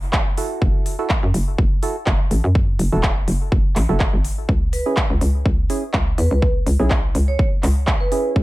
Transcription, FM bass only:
Already playing: F#1
0.62 F#1
1.23 F#2
1.34 F#1
1.58 F#1
2.07 F#1
2.31 A1
2.44 F#2
2.79 F#1
2.93 E1
3.28 F#1
3.52 F#1
3.76 A1
3.89 F#1
4.13 G#1
4.49 C#2
5.10 C#2
5.21 C#2
5.46 C#2
5.94 C#2
6.18 E2
6.31 C#2
6.67 C#2
6.80 B1
7.15 C#2
7.63 C#2
8.36 C#2

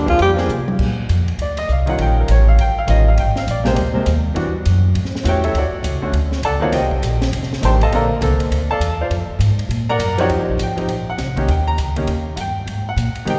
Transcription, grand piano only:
0.06 F3 A#3 C4 D4 G#4
0.36 F3 A#3 C4 D4 G#4
1.42 D5
1.58 D#5
1.72 F5
1.86 D#3 G3 C#4 F4 F#5
2.02 G5
2.20 A#4
2.31 C#5
2.49 F5
2.61 G5
2.79 F5
2.87 D#3 G3 C#4 F4 D#5
3.08 F5
3.19 G5
3.38 F5
3.51 D5
3.64 C3 G#3 A#3 G4 C5
3.94 C3 G#3 A#3 C4
4.34 E3 G3 D4 F#4
5.23 E3 A3 C#4 F#4
5.28 G4 C#5 E5 G5
5.44 E4 A4 C#5 E5
5.58 F#4 C#5 D5 F#5
6.02 D3 A3 C#4 F#4
6.45 A4 D5 F#5 A5
6.60 D#3 A#3 C4 F4 F#4 C#5 D5 F#5
6.73 G4 C5 D#5 G5
7.61 D#3 A3 D4 G4 C5 G5 A5 C6
7.83 A4 D#5 F5 A5
7.92 D3 A#3 C4 A4 A#4 D5 F5 A#5
8.21 D3 A#3 C4 A4
8.71 A4 D5 F5 A5
9.01 F4 C5 D5 F5
9.89 A#4 D5 F#5 A#5
10.18 F3 C4 D#4 F#4 G4 C#5 D5 F#5
10.63 G5
10.77 F3 C4 D#4 G4
11.10 F#5
11.36 D#3 A#3 C#4 G4
11.51 G5
11.68 A#5
11.96 D#3 A#3 C#4 G4
12.36 F#5
12.40 G5
12.89 F#5
13.25 D#3 G#3 C4 G4
13.30 G5

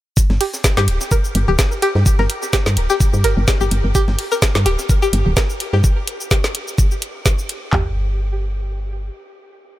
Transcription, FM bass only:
0.30 G1
0.77 G2
0.88 D1
1.35 G1
1.48 D1
1.95 G2
2.19 G1
2.66 G2
2.77 D1
3.13 G2
3.24 G1
3.37 G1
3.61 G1
3.71 G1
3.84 G1
4.08 G1
4.55 G2
4.66 D1
5.13 G1
5.26 D1
5.73 G2
7.73 G1

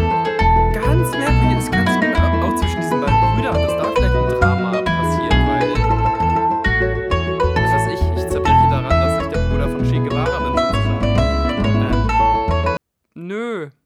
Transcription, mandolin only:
Already playing: A4
0.25 G#4
0.39 A4
0.82 B4
1.13 G#4
1.27 A4
1.73 F#4
1.86 E4
2.02 D#4
2.15 E4
2.62 G#4
2.92 B4
3.08 A4
3.55 D5
3.84 C5
3.96 B4
4.42 F5
4.73 D#5
4.86 E4
5.31 G#4
5.61 B4
5.75 A4
5.84 A4
5.91 A4
5.98 A4
6.06 A4
6.15 A4
6.22 A4
6.30 A4
6.36 A4
6.64 F#4
7.11 C#5
7.40 B4
7.56 A4
8.45 A4
8.90 E5
9.20 C#5
9.34 B4
10.10 C#5
10.26 B4
10.57 E5
10.74 C#5
11.03 D5
11.18 E5
11.49 D5
11.64 C#5
11.93 B4
12.09 A4
12.51 C#5
12.66 B4

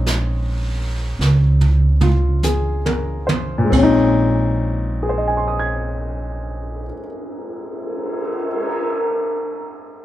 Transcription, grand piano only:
Already playing: G#3 C4 C#4 D#4
2.03 F4
2.44 G#4
2.86 A#4
3.27 C5
3.58 A#2
3.64 G#3
3.70 C4
3.77 C#4
3.83 D#4
5.03 G#4
5.09 C5
5.18 D#5
5.28 G#5
5.37 C6
5.48 D#6
5.59 G#6

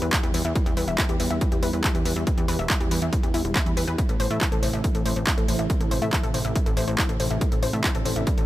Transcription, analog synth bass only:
0.02 E2
0.23 E2
0.34 E2
0.45 E2
0.66 E2
0.77 E2
0.88 E1
1.09 E2
1.20 E2
1.30 E2
1.52 E2
1.63 E2
1.73 E2
1.95 E2
2.05 E2
2.16 E2
2.38 E2
2.48 E2
2.59 E1
2.80 E2
2.91 E2
3.02 E2
3.23 E2
3.34 E2
3.45 E1
3.66 E2
3.77 E2
3.88 E2
4.09 A1
4.20 A1
4.30 A2
4.52 A1
4.63 A1
4.73 A1
4.95 A1
5.05 A1
5.16 A1
5.38 A1
5.48 A1
5.59 A1
5.80 A1
5.91 A1
6.02 A2
6.23 A1
6.34 A1
6.45 A1
6.66 A1
6.77 A1
6.88 A1
7.09 A1
7.20 A1
7.30 A1
7.52 A1
7.63 A1
7.73 A2
7.95 A1
8.05 A1
8.16 A1
8.38 A1

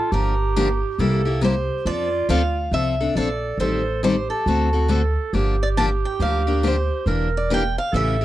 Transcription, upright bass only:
0.12 G1
0.98 C2
1.85 F2
2.29 D2
2.71 C2
3.16 A#1
3.58 A1
4.46 D2
5.33 G1
6.19 D2
7.06 E1
7.93 A1

